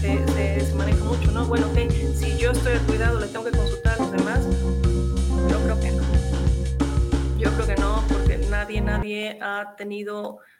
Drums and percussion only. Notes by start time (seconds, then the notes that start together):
0.27 snare, open hi-hat
0.59 open hi-hat
0.78 snare
0.92 kick, open hi-hat
1.12 snare
1.25 kick, open hi-hat
1.43 closed hi-hat
1.56 snare, open hi-hat
1.75 kick
1.90 kick, open hi-hat
2.22 open hi-hat
2.40 closed hi-hat
2.55 snare, open hi-hat
2.74 snare
2.88 snare, open hi-hat
3.05 kick
3.20 open hi-hat
3.53 kick, open hi-hat
3.71 closed hi-hat
3.85 kick, open hi-hat
4.03 closed hi-hat
4.18 snare, open hi-hat
4.36 kick
4.51 open hi-hat
4.84 kick, open hi-hat
5.17 open hi-hat
5.49 snare, open hi-hat
5.81 open hi-hat
6.01 snare
6.14 kick, open hi-hat
6.32 snare
6.47 kick, open hi-hat
6.65 closed hi-hat
6.80 snare, open hi-hat
6.97 kick
7.12 snare, open hi-hat
7.45 snare, open hi-hat
7.62 closed hi-hat
7.77 snare, open hi-hat
7.96 snare
8.09 snare, open hi-hat
8.26 kick
8.42 open hi-hat